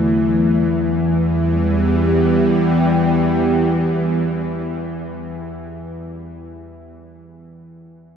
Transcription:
Already playing: synth drone E2 E3, analog synth pad D3 F#3 A3 F#4, synth texture E4 E5
0.70 synth drone E2 E3, analog synth pad E3
0.87 analog synth pad G3
1.01 analog synth pad B3
1.20 analog synth pad G4

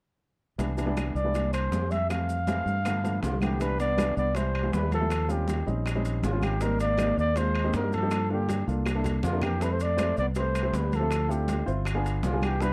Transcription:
0.58 fingered electric bass C2, grand piano E3 G3 B3 D4, high bongo, high conga, high timbale, maracas
0.77 grand piano E3 G3 B3 D4, high conga, high timbale, maracas
0.86 grand piano E3 G3 B3 D4
0.97 high bongo, high conga, high timbale, low timbale, claves, maracas
1.15 fingered electric bass C2, trumpet D5, high conga, maracas
1.24 grand piano E3 G3 B3 D4
1.34 grand piano E3 G3 A#3 D4, high bongo, high conga, high timbale, maracas
1.53 trumpet C5, high conga, high timbale, claves, maracas
1.71 fingered electric bass F2, high bongo, low bongo, high conga, low timbale, maracas
1.91 trumpet E5, high conga, high timbale, maracas
2.09 grand piano E3 G3 A3 C4, trumpet F5, high bongo, high conga, high timbale, claves, maracas
2.29 high bongo, high conga, maracas
2.47 grand piano E3 G3 A3 C4, high bongo, high conga, high timbale, low timbale, maracas
2.66 fingered electric bass G2, high conga, maracas
2.85 grand piano D3 F3 A3 B3, high bongo, high conga, high timbale, claves, maracas
3.04 grand piano D3 F3 A3 B3, high bongo, high conga, high timbale, maracas
3.23 fingered electric bass C2, trombone D3, trumpet F4, high bongo, low bongo, high conga, low timbale, maracas
3.41 grand piano D3 F3 A3 B3, trombone E3, trumpet G4, high bongo, high conga, high timbale, claves, maracas
3.59 grand piano E3 G3 B3 D4, trombone G3, trumpet B4, high bongo, high timbale, maracas
3.79 trombone B3, trumpet D5, high conga, high timbale, maracas
3.97 grand piano E3 G3 B3 D4, high bongo, high conga, high timbale, low timbale, claves, maracas
4.17 fingered electric bass C2, trombone B3, trumpet D5, high conga, maracas
4.35 grand piano E3 G3 B3 E4, trombone G3, trumpet C5, high bongo, high conga, high timbale, maracas
4.54 high conga, high timbale, claves
4.63 grand piano E3 G3 B3 E4
4.73 fingered electric bass D#2, trombone G3, trumpet B4, high bongo, low bongo, high conga, low timbale, maracas
4.92 trombone F3, trumpet A4, high conga, high timbale, maracas
5.01 grand piano E3 G3 B3 E4
5.10 high bongo, high conga, high timbale, claves, maracas
5.28 trombone D#3, grand piano G3 C4 C#4 F4, trumpet G4, high bongo, high conga, maracas
5.48 high bongo, high conga, high timbale, low timbale, maracas
5.66 fingered electric bass A#1, grand piano G3 C4 C#4 D#4, high conga, maracas
5.85 high bongo, high conga, high timbale, claves, maracas
5.95 grand piano G3 C4 C#4 D#4
6.03 high bongo, high conga, high timbale, maracas
6.23 fingered electric bass G#1, trombone C#3, trumpet F4, high bongo, low bongo, high conga, low timbale, maracas
6.32 grand piano G3 C4 C#4 F4
6.42 trombone D#3, trumpet G4, high bongo, high conga, high timbale, claves, maracas
6.60 trombone G3, grand piano A#3 C4 D#4 G4, trumpet A#4, high bongo, high conga, high timbale, maracas
6.79 trombone A#3, trumpet D5, high conga, high timbale, maracas
6.97 grand piano A#3 C4 D#4 G4, high bongo, high conga, high timbale, low timbale, claves, maracas
7.17 fingered electric bass D#2, trombone A#3, trumpet D5, high conga, maracas
7.36 trombone G#3, grand piano A#3 C4 D#4 F4, trumpet C5, high bongo, high conga, high timbale, maracas
7.55 high conga, high timbale, claves
7.64 grand piano A#3 C4 D#4 G4
7.73 fingered electric bass G2, trombone G3, trumpet A#4, high bongo, low bongo, high conga, low timbale, maracas
7.92 trombone F3, trumpet A4, high conga, high timbale, maracas
8.02 grand piano A#3 C4 D#4 G4
8.11 high bongo, high conga, high timbale, claves, maracas
8.29 trombone D3, grand piano A#3 D4 F4 A4, trumpet G4, high bongo, high conga
8.49 high bongo, high conga, high timbale, low timbale, maracas
8.67 fingered electric bass C2, grand piano A#3 D4 F4 A4, maracas
8.86 high bongo, high timbale, claves, maracas
8.95 grand piano A#3 D4 E4 A4
9.04 high bongo, low conga, high timbale, maracas
9.23 fingered electric bass F2, trombone D3, trumpet F4, low bongo, low conga, low timbale, maracas
9.32 grand piano A#3 D4 E4 A#4
9.42 trombone E3, trumpet G4, low bongo, low conga, high timbale, claves, maracas
9.60 trombone G3, grand piano C4 E4 G4 A4, trumpet B4, high bongo, high conga, high timbale, maracas
9.72 trombone A3, trumpet C5
9.80 trombone A3, trumpet D5, high conga, high timbale, maracas
9.97 grand piano C4 E4 G4 C5, high bongo, high conga, high timbale, low timbale, claves, maracas
10.17 fingered electric bass C2, trombone B3, trumpet D5, high conga, maracas
10.35 grand piano C4 E4 G4 B4, trumpet C5, high bongo, high conga, high timbale, maracas
10.39 trombone A3
10.55 high conga, high timbale, claves, maracas
10.62 grand piano C4 E4 G4 C5
10.73 fingered electric bass D2, trombone G3, trumpet B4, high bongo, low bongo, high conga, low timbale, maracas
10.92 trombone F3, trumpet A4, high conga, high timbale, maracas
11.00 grand piano C4 E4 G4 A4
11.11 high bongo, high timbale, claves, maracas
11.28 grand piano C4 E4 F4 A4, trumpet G4, high bongo, high conga, maracas
11.32 trombone D3
11.48 high bongo, high conga, high timbale, low timbale, maracas
11.66 fingered electric bass G1, grand piano C4 E4 F4 C5, high conga, maracas
11.85 high bongo, high conga, high timbale, claves, maracas
11.94 grand piano B3 D4 F4 G#4
12.05 high bongo, high conga, high timbale, maracas
12.23 fingered electric bass C2, trombone D3, trumpet F4, high bongo, low bongo, high conga, low timbale, maracas
12.32 grand piano B3 D4 F4 G#4
12.42 trombone E3, trumpet G4, high bongo, high conga, high timbale, claves, maracas
12.61 trombone G3, grand piano B3 D4 E4 G4, trumpet B4, high bongo, high conga, high timbale, maracas

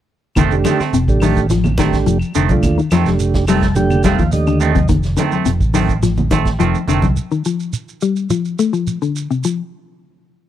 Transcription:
0.35 fingered electric bass F1, clean electric guitar D#3 A3 C4, kick, closed hi-hat, low conga, claves, shekere
0.51 tonewheel organ A3 D4 G4, closed hi-hat, shekere
0.64 clean electric guitar D3 D#3 A3 C4, snare, closed hi-hat, high conga, claves, shekere
0.80 clean electric guitar A3 C4, muted fingered electric bass stroke, snare, shekere
0.93 fingered electric bass F1, clean electric guitar C3, closed hi-hat, shekere
1.08 fingered electric bass A1, tonewheel organ A3 D4 G4, kick, shekere
1.20 clean electric guitar D#3 A3, open hi-hat, high conga, claves, shekere
1.36 kick, closed hi-hat, shekere
1.50 clean electric guitar F3, snare, closed hi-hat, high conga, shekere
1.64 low conga, claves, shekere
1.78 clean electric guitar D#3 A3 C4, tonewheel organ A3 D4 G4, kick, snare, closed hi-hat, high conga, shekere
1.93 kick, snare, closed hi-hat, shekere
2.06 fingered electric bass F1, clean electric guitar F3, closed hi-hat, shekere
2.19 claves, shekere
2.35 fingered electric bass F1, clean electric guitar D3 D#3 A3 C4, closed hi-hat, shekere
2.49 fingered electric bass C2, tonewheel organ A3 D4 F4, kick, closed hi-hat, high conga, shekere
2.63 fingered electric bass D#2, kick, closed hi-hat, low conga, claves, shekere
2.78 clean electric guitar D#3, shekere
2.91 fingered electric bass F2, clean electric guitar D#3 F3 A3 C4, snare, closed hi-hat, high conga, claves, shekere
3.06 fingered electric bass F1, tonewheel organ A3 D4 G4, snare, closed hi-hat, high conga, shekere
3.19 closed hi-hat, shekere
3.34 kick, snare, closed hi-hat, shekere
3.47 clean electric guitar D#3 G3 A3 C4, tonewheel organ A5, open hi-hat, high conga, claves, shekere
3.61 kick, snare, closed hi-hat, shekere
3.75 tonewheel organ A3 D4 G4 G5, muted clean electric guitar stroke, closed hi-hat, high conga, shekere
3.90 closed hi-hat, low conga, claves, shekere
4.04 clean electric guitar D#3 G3 A3 C4, tonewheel organ F5, kick, snare, closed hi-hat, high conga, shekere
4.18 fingered electric bass D#2, clean electric guitar F3, kick, closed hi-hat, shekere
4.32 tonewheel organ A3 D4 G4 D#5, closed hi-hat, shekere
4.47 clean electric guitar D3, closed hi-hat, claves, shekere
4.60 clean electric guitar D#3 A3 C4, tonewheel organ D#5, closed hi-hat, shekere
4.75 clean electric guitar C3, kick, closed hi-hat, high conga, shekere
4.89 fingered electric bass F1, clean electric guitar D#3, kick, closed hi-hat, low conga, shekere
5.03 snare, closed hi-hat, shekere
5.17 clean electric guitar D3 D#3 A3 C4, closed hi-hat, high conga, shekere
5.32 clean electric guitar A3 C4, muted fingered electric bass stroke, high conga, shekere
5.45 fingered electric bass F1, clean electric guitar C3, closed hi-hat, shekere
5.61 fingered electric bass A1, kick, shekere
5.74 clean electric guitar D#3 A3 C4, open hi-hat, high conga, shekere
5.89 kick, closed hi-hat, shekere
6.02 clean electric guitar F3, snare, closed hi-hat, shekere
6.17 low conga, shekere
6.31 clean electric guitar D#3 A3 C4, muted clean electric guitar stroke, kick, closed hi-hat, high conga, shekere
6.45 kick, snare, closed hi-hat, shekere
6.59 fingered electric bass F1, clean electric guitar D#3 F3 A3 C4, closed hi-hat, shekere
6.75 shekere
6.87 fingered electric bass F1, clean electric guitar D3 D#3 A3 C4, closed hi-hat, shekere
7.02 fingered electric bass C2, kick, closed hi-hat, high conga, shekere
7.17 shekere
7.31 clean electric guitar D#3, shekere
7.45 clean electric guitar F3, shekere
7.60 shekere
7.73 shekere
7.89 shekere
8.01 clean electric guitar G3, shekere
8.16 shekere
8.30 clean electric guitar F3, shekere
8.45 shekere
8.59 clean electric guitar A3, shekere
8.73 clean electric guitar F3, shekere
8.87 shekere
9.02 clean electric guitar D3, shekere
9.16 shekere
9.31 clean electric guitar C3, shekere
9.44 clean electric guitar F3, shekere

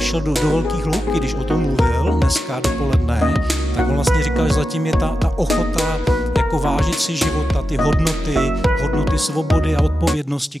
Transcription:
Already playing: sub bass G#1, ambient pad G#3 D#4 F#4 B4, swell
0.35 synth pluck D#4 F#4, steel pan B4, snare
0.50 synth pluck G#3 B3 D#4 F#4
0.65 steel pan G#4
0.93 synth pluck D#4 F#4, snare
1.07 synth pluck G#3 B3 D#4 G#4, steel pan G#4
1.50 synth pluck G#3 B3 D#4 F#4
1.79 sub bass D#2, ambient pad D#3 A#3 C#4 F#4, steel pan A#4, kick
2.07 synth pluck A#3 C#4 D#4 F#4
2.22 steel pan C#5, kick
2.36 snare
2.64 sub bass A#1, synth pluck A#3 C#4 D#4 F#4, steel pan C#5, kick, snare
2.93 sub bass D#2, kick
3.21 synth pluck A#3 C#4 D#4 F#4, steel pan D#5
3.36 sub bass C#2, kick
3.50 snare
3.79 sub bass B1, synth pluck A#3 C#4 D#4 F#4, steel pan F#5
4.07 sub bass B1, ambient pad B3 D#4, steel pan B4, kick
4.36 synth pluck A#3 B3 D#4 F#4
4.50 steel pan C#5, kick
4.93 sub bass F#1, synth pluck A#3 B3 D#4 F#4, steel pan C#5, kick
5.22 kick
5.50 synth pluck A#3 B3 D#4 G#4, steel pan D#5, snare
5.78 steel pan B4, snare
6.07 sub bass A#1, synth pluck A#3 B3 D#4 F#4, steel pan B4, kick
6.36 sub bass F#1, ambient pad F#3 C#4 E4 A#4, steel pan A#4, kick
6.64 synth pluck A#3 C#4 E4 F#4
6.79 steel pan C#5, kick
6.93 snare
7.21 sub bass C#2, synth pluck A#3 C#4 E4 F#4, steel pan C#5, kick, snare
7.50 sub bass F#1, kick
7.79 synth pluck A#3 C#4 E4 F#4, steel pan D#5
7.93 sub bass E1, kick
8.07 snare
8.35 sub bass F#1, synth pluck A#3 C#4 E4 F#4, steel pan E5
8.64 sub bass G#1, ambient pad G#3 D#4 F#4 B4, steel pan B4, kick
8.93 synth pluck G#3 B3 D#4 F#4
9.07 steel pan C#5, kick
9.50 sub bass D#2, synth pluck G#3 B3 D#4 F#4, steel pan D#5, kick
9.79 kick
10.07 synth pluck G#3 B3 D#4 F#4, steel pan C#5, snare

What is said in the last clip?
šel do, do velkých hloubky, když o tom mluvil dneska dopoledne, tak on vlastně říkal, že zatím je ta, ta ochota jako vážit si života, ty hodnoty, hodnoty svobody a odpovědnosti,